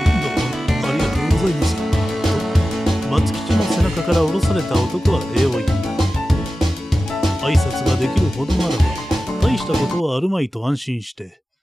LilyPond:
<<
  \new Staff \with { instrumentName = "Upright piano" } { \time 4/4 \key a \mixolydian \tempo 4 = 192 <d'' fis'' a''>8 <d'' fis'' a''>8 <d'' fis'' a''>8 <d'' fis'' a''>8 <d'' fis'' a''>8 <d'' fis'' a''>8 <d'' fis'' b''>8 <d'' fis'' a''>8 | <cis'' e'' a''>8 cis''8 <cis'' e'' a''>8 <cis'' e'' a''>8 <cis'' e'' a''>8 <cis'' e'' a''>8 <cis'' e'' a''>8 <cis'' e'' a''>8 | <cis'' e'' a''>8 <cis'' e'' a''>8 <cis'' e'' a''>8 <cis'' e'' a''>8 <cis'' e'' a''>8 <cis'' e'' a''>8 <cis'' e'' fis''>8 <cis'' e'' a''>8 | r8 e''4. e''8 e''8 <gis'' a''>4 |
a''4 r8 c''8 e''8 g''8 c'''8 a''8~ | a''8 r2 <e'' gis'' a''>8 <e'' a''>8 <e'' a''>8 | <cis'' fis''>8 <cis'' fis''>8 <cis'' fis''>8 a''2 r8 | <gis'' a''>8 c'''8 <gis'' a''>8 c'''8 a''8 c'''8 <gis'' a''>8 c'''8 | }
  \new Staff \with { instrumentName = "Upright piano" } { \time 4/4 \key a \mixolydian r1 | r1 | r1 | r4. <e a cis'>4. <e a cis'>8 r8 |
<e a cis'>4. r4 <e a cis'>8 r4 | <e a cis'>1 | r4. <e a cis'>8 r2 | r4. <fis a d'>4. <fis a d'>8 r8 | }
  \new Staff \with { instrumentName = "Tenor saxophone" } { \time 4/4 \key a \mixolydian fis'4. e'8 d'8 cis'8 cis'8 d'8 | a1~ | a2. r4 | r1 |
r1 | r1 | r1 | r1 | }
  \new Staff \with { instrumentName = "Steel-string acoustic guitar" } { \time 4/4 \key a \mixolydian <d a d' fis'>8 <a d' fis'>8 <d a d' fis'>8 <a d' fis'>8 <d a d' fis'>8 <a d' fis'>8 <d a d' fis'>8 <a d' fis'>8 | <a, e a cis' e'>8 <a cis' e'>8 <e a cis' e'>8 <a cis' e'>8 <a, e a cis' e'>8 <a cis' e'>8 <e a cis' e'>8 <a cis' e'>8 | <a, e a cis' e'>8 <a cis' e'>8 <e a cis' e'>8 <a cis' e'>8 <a, e a cis' e'>8 <a cis' e'>8 <e a cis' e'>8 <a cis' e'>8 | <a, e a cis' e'>8 <a cis' e'>8 <e a cis' e'>8 <a cis' e'>8 <a, e a cis' e'>8 <a cis' e'>8 <e a cis' e'>8 <a cis' e'>8 |
<a, e a cis' e'>8 <a cis' e'>8 <e a cis' e'>8 <a cis' e'>8 <a, e a cis' e'>8 <a cis' e'>8 <e a cis' e'>8 <a cis' e'>8 | <a, e a cis' e'>8 <a cis' e'>8 <e a cis' e'>8 <a cis' e'>8 <a, e a cis' e'>8 <a cis' e'>8 <a cis'>8 <a cis' e'>8 | <a, e a cis' e'>8 <a cis' e'>8 <e a cis' e'>8 <a cis' e'>8 <a, e a cis' e'>8 <a cis' e'>8 <e a cis' e'>8 <a cis' e'>8 | <d a d' fis'>8 <a d' fis'>8 <d a d' fis'>8 <a d' fis'>8 <d a d' fis'>8 <a d' fis'>8 <d a d' fis'>8 <a d' fis'>8 | }
  \new Staff \with { instrumentName = "Clean electric guitar" } { \clef bass \time 4/4 \key a \mixolydian <d a>8 <d a>8 <d b>8 <d b>8 <d a>8 <d a>8 <d b>8 <d b>8 | <a, e>8 <a, e>8 <a, fis>8 <a, fis>8 <a, e>8 <a, e>8 <a, fis>8 <a, fis>8 | <a, e>8 <a, e>8 <a, fis>8 <a, fis>8 <a, e>8 <a, e>8 <a, fis>8 <a, fis>8 | r1 |
r1 | r1 | r1 | r1 | }
  \new Staff \with { instrumentName = "Upright bass" } { \clef bass \time 4/4 \key a \mixolydian d,8 r8 b,8 r8 b,8 r8 g,,8 r8 | a,,8 r8 e,8 r8 g,8 r8 fis,8 r8 | e,8 r8 fis,8 r8 g,8 r8 fis,8 r8 | a,,8 r8 e,8 r8 g,8 r8 fis,8 r8 |
e,8 r8 fis,8 r8 g,8 r8 fis,8 r8 | a,,8 r8 e,8 r8 g,8 r8 fis,8 r8 | e,8 r8 fis,8 r8 g,8 r8 cis,8 r8 | d,8 r8 a,8 r8 b,8 r8 b,8 r8 | }
  \new DrumStaff \with { instrumentName = "Drums" } \drummode { \time 4/4 <bd cymr sn>8 <cymr sn>8 <cymr sn>8 cymr8 <bd cymr>8 <cymr sn>8 <cymr sn>8 <bd cymr>8 | <bd cymr>8 <cymr sn>8 <cymr sn>8 cymr8 <bd cymr sn>8 cymr8 <cymr sn>8 cymr8 | <bd cymr sn>8 <cymr sn>8 <cymr sn>8 cymr8 <bd cymr>8 <cymr sn>8 \tuplet 3/2 { sn8 sn8 sn8 } | <cymc bd>8 cymr8 <cymr sn>8 cymr8 <bd cymr sn>8 <cymr sn>8 <cymr sn>8 cymr8 |
<bd cymr>8 cymr8 <cymr sn>8 cymr8 <bd cymr sn>8 cymr8 <cymr sn>8 <bd cymr>8 | <bd cymr>8 <cymr sn>8 <cymr sn>8 cymr8 <bd cymr sn>8 cymr8 <cymr sn>8 cymr8 | <bd cymr sn>8 <cymr sn>8 <cymr sn>8 cymr8 <bd cymr sn>8 cymr8 \tuplet 3/2 { sn8 sn8 sn8 } | <cymc bd cymr>8 <cymr sn>8 <cymr sn>8 cymr8 <bd cymr>8 cymr8 <cymr sn>8 cymr8 | }
>>